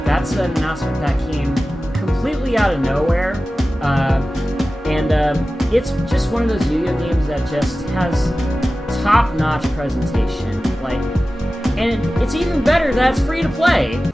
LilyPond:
<<
  \new Staff \with { instrumentName = "Grand piano" } { \time 4/4 \key fis \major \tempo 4 = 119 <cis' dis' fis' b'>4. <cis' dis' fis' b'>2~ <cis' dis' fis' b'>8 | <cis' eis' fis' ais'>4. <cis' eis' fis' ais'>2~ <cis' eis' fis' ais'>8 | <cis' eis' fis' ais'>4. <cis' eis' fis' ais'>2~ <cis' eis' fis' ais'>8 | <cis' dis' fis' b'>4. <cis' dis' fis' b'>2~ <cis' dis' fis' b'>8 |
<cis' dis' fis' b'>4. <cis' dis' fis' b'>2~ <cis' dis' fis' b'>8 | <cis' eis' fis' ais'>4. <cis' eis' fis' ais'>2~ <cis' eis' fis' ais'>8 | <cis' eis' fis' ais'>4. <cis' eis' fis' ais'>2~ <cis' eis' fis' ais'>8 | }
  \new Staff \with { instrumentName = "Analog synth pad" } { \time 4/4 \key fis \major << { cis'1 | cis'1~ | cis'1~ | cis'1~ |
cis'1 | cis'1~ | cis'1 | } \\ { <dis b>1 | ais1~ | ais1 | <dis b>1~ |
<dis b>1 | ais1~ | ais1 | } >> }
  \new Staff \with { instrumentName = "Analog synth bass" } { \clef bass \time 4/4 \key fis \major b,,8 b,,8 fis,,8 b,,8 b,,8 b,,8 fis,,8 fis,,8 | fis,,8 fis,,8 fis,8 fis,,8 fis,,8 fis,,8 cis,8 fis,,8 | fis,,8 fis,,8 fis,8 fis,,8 fis,,8 fis,,8 cis,8 fis,,8 | b,,8 b,,8 fis,,8 b,,8 b,,8 b,,8 fis,,8 b,,8 |
b,,8 b,,8 fis,,8 b,,8 b,,8 b,,8 b,,8 b,,8 | fis,,8 fis,,8 fis,8 fis,,8 fis,,8 fis,,8 cis,8 fis,,8 | fis,,8 fis,,8 fis,8 fis,,8 fis,,8 fis,,8 cis,8 fis,,8 | }
  \new DrumStaff \with { instrumentName = "Drums" } \drummode { \time 4/4 <hh bd>16 hh16 <hh sn>16 hh16 <hc hh bd sn>16 hh16 hh16 hh16 <hc hh bd>16 hh16 hh16 hh16 <hc hh bd sn tommh>16 <hh tommh>16 hh16 <hh toml>16 | <hh bd>16 hh16 hh16 hh16 <hc hh bd sn>16 hh16 hh16 hh16 <hh bd>16 hh16 hh16 hh16 <hc hh bd sn>16 hh16 hh16 <hh tommh>16 | <hh bd>16 hh16 <hh sn>16 hh16 <hc hh bd sn>16 hh16 hh16 hh16 <hh bd>16 hh16 <hh tommh>16 hh16 <hc hh bd sn>16 hh16 hh16 <hh tommh>16 | <hh bd>16 hh16 hh16 hh16 <hc hh bd sn>16 hh16 hh16 hh16 <hh bd>16 hh16 hh16 hh16 <hc hh bd sn>16 hh16 hh16 <hh tommh>16 |
<hh bd>16 <hh tommh>16 <hh sn>16 hh16 <hc hh bd sn>16 hh16 hh16 hh16 <hh bd>16 hh16 <hh tommh>16 hh16 <hc hh bd sn>16 hh16 hh16 <hh tommh>16 | <hh bd>16 hh16 hh16 hh16 <hc hh bd sn>16 hh16 hh16 hh16 <hh bd>16 hh16 hh16 hh16 <hc hh bd sn>16 hh16 hh16 <hh tommh>16 | <hh bd>16 hh16 <hh sn>16 hh16 <hc hh bd sn>16 hh16 hh16 hh16 <hh bd>16 hh16 <hh tommh>16 hh16 <hc hh bd sn>16 hh16 hh16 <hh tommh>16 | }
>>